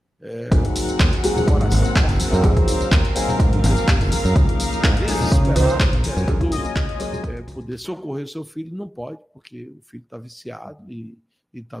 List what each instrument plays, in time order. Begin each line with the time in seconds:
0.51 fingered electric bass G#1, grand piano F#3 A#3 C4 D#4 G#4, string section C4 A#4 F#5, kick, closed hi-hat, tambourine
0.65 closed hi-hat
0.76 open hi-hat, tambourine, shaker
0.89 closed hi-hat, tambourine
1.00 fingered electric bass D#2, kick, clap, closed hi-hat, tambourine
1.13 closed hi-hat
1.23 grand piano F#3 A#3 C4 D#4 G#4, open hi-hat, tambourine
1.37 tambourine, high conga, low conga, shaker
1.48 fingered electric bass G#2, kick, closed hi-hat, tambourine
1.61 closed hi-hat, high conga, shaker
1.71 fingered electric bass G#1, open hi-hat, tambourine, high conga, shaker
1.84 closed hi-hat, tambourine, shaker
1.96 kick, clap, closed hi-hat, tambourine
2.09 fingered electric bass F#1, closed hi-hat
2.20 open hi-hat, tambourine, high conga, shaker
2.33 fingered electric bass F#2, tambourine
2.43 fingered electric bass G#1, grand piano F#3 A#3 C4 D#4 G#4, string section F5, kick, closed hi-hat, tambourine
2.57 kick, closed hi-hat
2.68 open hi-hat, tambourine
2.81 muted fingered electric bass stroke, closed hi-hat, tambourine
2.92 fingered electric bass D#2, kick, clap, closed hi-hat, tambourine
3.05 closed hi-hat
3.15 grand piano F#3 A#3 C4 D#4 G#4, open hi-hat, tambourine
3.28 tambourine, high conga, low conga, shaker
3.40 fingered electric bass G#2, kick, closed hi-hat, tambourine
3.53 closed hi-hat, high conga, shaker
3.64 fingered electric bass G#1, open hi-hat, tambourine, high conga, shaker
3.76 closed hi-hat, tambourine, shaker
3.88 kick, clap, closed hi-hat, tambourine
4.01 fingered electric bass F#1, closed hi-hat
4.11 muted fingered electric bass stroke, open hi-hat, tambourine, high conga, shaker
4.25 fingered electric bass F#2, tambourine
4.35 fingered electric bass C#2, grand piano F3 A#3 C#4 D#4 G#4, string section D#4, kick, closed hi-hat, tambourine
4.49 closed hi-hat
4.60 open hi-hat, tambourine, shaker
4.73 closed hi-hat, tambourine
4.84 fingered electric bass G#2, kick, clap, closed hi-hat, tambourine
4.97 closed hi-hat
5.07 grand piano F3 A#3 C#4 D#4 G#4, open hi-hat, tambourine
5.21 tambourine, high conga, low conga, shaker
5.32 fingered electric bass C#3, kick, closed hi-hat, tambourine
5.44 closed hi-hat, high conga, shaker
5.56 fingered electric bass C#2, analog polysynth C5, open hi-hat, tambourine, high conga, shaker
5.68 closed hi-hat, tambourine, shaker
5.80 kick, clap, closed hi-hat, tambourine
5.93 fingered electric bass A#1, closed hi-hat
6.04 string section F4 G#5, open hi-hat, tambourine, high conga, shaker
6.17 fingered electric bass F#2, tambourine
6.27 fingered electric bass F#2, grand piano F#3 A#3 C#4 F4 G#4, kick, closed hi-hat, tambourine
6.41 kick, closed hi-hat
6.52 analog polysynth D#5, open hi-hat, tambourine
6.65 analog polysynth D#5, muted fingered electric bass stroke, closed hi-hat, tambourine
6.76 fingered electric bass C#2, analog polysynth D#5, kick, clap, closed hi-hat, tambourine
6.89 closed hi-hat
6.99 grand piano F#3 A#3 C#4 F4 G#4, open hi-hat, tambourine
7.13 tambourine, high conga, low conga, shaker
7.24 kick, closed hi-hat, tambourine
7.37 closed hi-hat, high conga, shaker
7.47 fingered electric bass C#2, open hi-hat, tambourine, high conga, shaker
7.61 closed hi-hat, tambourine
7.72 kick, clap, closed hi-hat, tambourine
7.85 closed hi-hat, shaker
7.95 open hi-hat, tambourine, high conga, shaker
8.09 tambourine, shaker